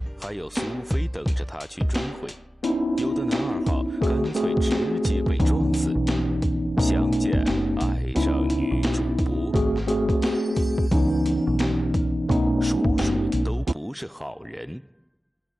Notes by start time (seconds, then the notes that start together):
0.22 closed hi-hat
0.55 snare, closed hi-hat
0.91 kick, closed hi-hat
1.26 kick, closed hi-hat
1.60 closed hi-hat
1.81 kick
1.94 snare, closed hi-hat
2.29 closed hi-hat
2.63 B3 C#4 D#4 E4, closed hi-hat
2.98 closed hi-hat
3.31 snare, closed hi-hat
3.67 kick, closed hi-hat
4.01 A3 C4 F#4 G#4, kick, closed hi-hat
4.24 snare
4.35 A3 C4 F#4 G#4, closed hi-hat
4.57 kick
4.71 snare, closed hi-hat
5.05 kick, closed hi-hat
5.26 kick
5.40 C#2 E3 B3 C#4 D#4, kick, closed hi-hat
5.74 closed hi-hat
5.95 B1
6.07 snare, closed hi-hat
6.42 kick, closed hi-hat
6.77 B1 A3 B3 C#4 D#4, kick, closed hi-hat
7.13 closed hi-hat
7.33 G#1, kick
7.46 F#1, snare, closed hi-hat
7.81 B1, closed hi-hat
8.15 C#2 B3 C#4 D#4 E4, closed hi-hat
8.50 closed hi-hat
8.71 B1
8.83 snare, closed hi-hat
9.18 kick, closed hi-hat
9.53 G#1 A3 C4 F#4 G#4, kick, closed hi-hat
9.76 snare
9.87 A3 C4 F#4 G#4, closed hi-hat
10.09 kick, closed hi-hat
10.22 snare, closed hi-hat
10.56 kick, closed hi-hat
10.78 kick
10.91 C#2 E3 B3 C#4 D#4, kick, closed hi-hat
11.26 closed hi-hat
11.47 B1
11.59 snare, closed hi-hat
11.94 kick, closed hi-hat
12.29 B1 A3 B3 C#4 D#4, kick, closed hi-hat
12.64 closed hi-hat
12.85 G#1, kick
12.98 F#1, snare, closed hi-hat
13.32 B1, closed hi-hat
13.67 C#2 B3 C#4 D#4 E4, closed hi-hat